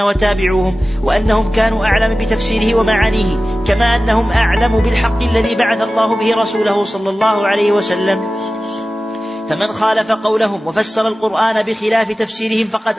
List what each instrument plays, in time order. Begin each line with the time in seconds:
0.15 808-style bass E1, woodwind section D3 F#3 B3 E4, clean electric guitar F#4
0.59 808-style bass G#1
0.71 808-style bass E1
0.82 808-style bass E1
1.03 clean electric guitar G#4
1.26 808-style bass E1, clean electric guitar A4
1.92 808-style bass E1, clean electric guitar B4
2.36 clean electric guitar B4
2.58 clean electric guitar G#4
2.80 clean electric guitar F#4
3.02 808-style bass E1
3.68 808-style bass A1, woodwind section C#3 A3, clean electric guitar G#4
4.34 808-style bass A1
4.57 clean electric guitar A4
4.78 808-style bass A1, clean electric guitar B4
5.22 808-style bass E2
5.34 808-style bass A1
5.44 clean electric guitar C#5
5.89 clean electric guitar C#5
6.11 clean electric guitar A4
6.55 clean electric guitar G#4
7.21 woodwind section A2 A3 C#4 E4, clean electric guitar A4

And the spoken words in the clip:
وتابعوهم وأنهم كانوا أعلم بتفسيره ومعانيه كما أنهم أعلم بالحق الذي بعث الله به رسوله صلى الله عليه وسلم. فمن خالف قولهم وفسر القرآن بخلاف تفسيرهم فقد